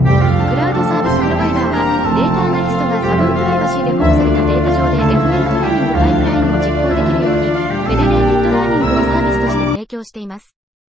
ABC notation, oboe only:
X:1
M:3/4
L:1/8
Q:1/4=184
K:F
V:1 name="Oboe"
G F3 A2 | c G A c B2 | A3 F3 | G E F3 z |
E D3 F2 | A E F A G2 | F3 D3 | E2 D2 F G |
A G3 B2 | e B3 d2 |]